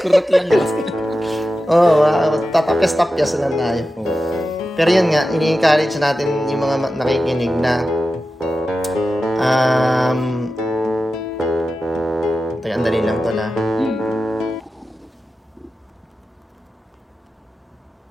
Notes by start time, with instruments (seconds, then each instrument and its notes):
0.50 nylon-string guitar A2 A3 C#4 E4 B4, bassoon A2
0.79 nylon-string guitar C#4
0.93 bassoon A2
1.04 nylon-string guitar A3
1.32 nylon-string guitar E4
1.58 nylon-string guitar E3
1.86 bassoon A2, nylon-string guitar A4
2.13 nylon-string guitar C#3
2.42 nylon-string guitar D3
2.68 bassoon E2, nylon-string guitar E3 G#4
2.97 nylon-string guitar E4
3.11 bassoon E2
3.22 nylon-string guitar G#3
3.51 nylon-string guitar G#4
3.77 nylon-string guitar B2
4.05 bassoon E2, nylon-string guitar C#5
4.32 nylon-string guitar F#3
4.59 nylon-string guitar G#3
4.86 bassoon A2, nylon-string guitar A2 E4
5.14 nylon-string guitar C#4
5.28 bassoon A2
5.41 nylon-string guitar A3
5.69 nylon-string guitar E4
5.97 nylon-string guitar E3
6.23 bassoon A2, nylon-string guitar A4
6.52 nylon-string guitar A3
6.80 nylon-string guitar E4
7.04 bassoon E2, nylon-string guitar E3 G#4
7.34 nylon-string guitar E4
7.46 bassoon E2
7.59 nylon-string guitar G#3
7.88 nylon-string guitar G#4
8.14 nylon-string guitar B2
8.40 bassoon E2, nylon-string guitar C#5
8.68 bassoon F#2, nylon-string guitar F#3
8.95 bassoon G#2, nylon-string guitar G#3
9.22 bassoon A2, nylon-string guitar A2 E4
9.51 nylon-string guitar C#4
9.64 bassoon A2
9.77 nylon-string guitar A3
10.05 nylon-string guitar E4
10.29 nylon-string guitar E3
10.58 bassoon A2, nylon-string guitar A4
10.85 nylon-string guitar A3
11.13 nylon-string guitar E4
11.39 bassoon E2, nylon-string guitar E3 G#4
11.68 nylon-string guitar E4
11.81 bassoon E2
11.95 nylon-string guitar G#3
12.23 nylon-string guitar G#4
12.50 nylon-string guitar B2
12.75 bassoon E2, nylon-string guitar C#5
13.03 nylon-string guitar F#3
13.31 nylon-string guitar G#3
13.56 bassoon A2, nylon-string guitar A2 E4
13.85 nylon-string guitar C#4
13.99 bassoon A2
14.11 nylon-string guitar A3
14.40 nylon-string guitar E4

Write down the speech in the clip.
Kurot lang ba? Oo, oh, tatapyas, tapyas lang tayo. Oo. Pero yun nga, ini-encourage natin yung mga nakikinig na um, Teka, andali lang to la. Mm.